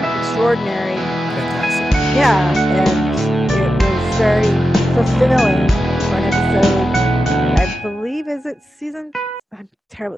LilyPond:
<<
  \new Staff \with { instrumentName = "Clean electric guitar" } { \time 6/8 \key e \mixolydian \tempo 4. = 64 e''2~ e''8 gis''8 | fis''4 fis''4. d''8 | c''4 r4. gis''8~ | gis''4 fis''4 fis''8 fis''8 |
gis''2 r8 b'8 | }
  \new Staff \with { instrumentName = "Analog synth pad" } { \time 6/8 \key e \mixolydian r2. | r2. | r2. | <b cis' e' gis' cis''>2. |
r2. | }
  \new Staff \with { instrumentName = "Overdriven electric guitar" } { \time 6/8 \key e \mixolydian <b e' gis'>8 r4 <b e' gis'>8 <b e' gis'>8 <b e' gis'>8 | <a d' fis'>2. | <f a c' f'>2. | <b e' gis'>2. |
r2. | }
  \new Staff \with { instrumentName = "Overdriven electric guitar" } { \clef bass \time 6/8 \key e \mixolydian <e, b, e gis b e'>8 <e gis b e'>8 <e gis b e'>8 <e, b, e gis b e'>8 <e gis b e'>4 | <d a d' fis'>2. | <f, c f a c' f'>2. | <e, b, e gis b e'>2. |
r2. | }
  \new Staff \with { instrumentName = "Picked electric bass" } { \clef bass \time 6/8 \key e \mixolydian r2. | d,8 d,8 d,8 d,8 a,8 b,,8 | f,,8 f,,8 f,,8 f,,8 c,8 d,8 | e,,8 e,,8 e,,8 e,,8 b,,8 d,8 |
r2. | }
  \new DrumStaff \with { instrumentName = "Drums" } \drummode { \time 6/8 r4. r4. | <cymc bd>8 hh8 hh8 <hh sn>8 hh8 hh8 | <hh bd>8 hh8 hh8 <hh sn>8 hh8 hh8 | <hh bd>8 hh8 hh8 <hh sn>8 hh8 hh8 |
<cymc bd>4. r4. | }
>>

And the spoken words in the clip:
extraordinary. Fantastic. Yeah. And it was very fulfilling for an episode. I believe, is it season? I'm terrible.